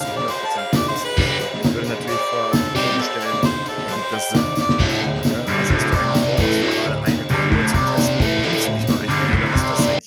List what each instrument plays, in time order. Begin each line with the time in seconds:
0.00 harmonica F5
0.05 tambourine, crash
0.17 harmonica D5, snare
0.28 harmonica C5, tambourine, crash
0.46 harmonica A5
0.50 crash
0.58 harmonica F5
0.73 harmonica D5, snare, tambourine, crash
0.88 harmonica C5
0.95 tambourine, crash
1.05 harmonica B4
1.17 overdriven electric guitar G2 D3 G3, kick, tambourine, crash
1.40 tambourine, crash
1.54 snare
1.63 snare, tambourine, crash
1.84 tambourine, crash
2.00 snare
2.07 harmonica D5, tambourine, crash
2.33 crash
2.53 harmonica A4, snare, tambourine, crash
2.75 overdriven electric guitar C3 G3 C4, harmonica G4, tambourine, crash
2.99 harmonica A4, tambourine, crash
3.21 tambourine, crash
3.25 harmonica D5
3.33 snare
3.43 harmonica C5, snare, tambourine, crash
3.66 harmonica A4, tambourine, crash
3.78 snare
3.88 tambourine, crash
3.94 harmonica C5
4.12 harmonica G5, tambourine, crash
4.35 harmonica D5, snare, tambourine, crash
4.55 snare, tambourine
4.60 harmonica D5
4.69 snare
4.78 overdriven electric guitar D2 A2 D3, kick, crash, tambourine
4.89 tambourine
5.01 overdriven electric guitar D2 A2, crash
5.15 snare
5.23 snare, tambourine, crash
5.47 overdriven electric guitar G2 D3 G3, tambourine, crash
5.58 snare, tambourine
5.70 overdriven electric guitar D2 A2 D3, kick, crash
5.82 tambourine
5.92 overdriven electric guitar C3 G3 C4, kick, tambourine, crash
6.04 tambourine
6.15 snare, tambourine, crash
6.27 tambourine
6.37 overdriven electric guitar A2 E3 A3, kick, tambourine, crash
6.49 tambourine
6.61 overdriven electric guitar D2 A2 D3, tambourine, crash
6.71 tambourine
6.84 overdriven electric guitar D2 A2, crash
7.06 snare, tambourine, crash
7.29 overdriven electric guitar G2 D3 G3, tambourine, crash
7.41 snare, tambourine
7.50 overdriven electric guitar D2 A2 D3, kick, crash
7.64 tambourine
7.73 overdriven electric guitar C3 G3 C4, kick, tambourine, crash
7.97 snare, tambourine, crash
8.09 tambourine
8.19 overdriven electric guitar A2 E3 A3, kick, tambourine, crash
8.31 tambourine
8.42 overdriven electric guitar D2 A2 D3, tambourine, crash
8.53 tambourine
8.65 overdriven electric guitar D2 A2, crash
8.79 snare
8.87 snare, tambourine, crash
9.08 overdriven electric guitar G2 D3 G3, tambourine, crash
9.23 snare, tambourine
9.29 overdriven electric guitar D2 A2 D3, kick
9.34 crash
9.46 tambourine
9.51 overdriven electric guitar C3 G3 C4
9.55 kick, tambourine, crash
9.78 snare, tambourine, crash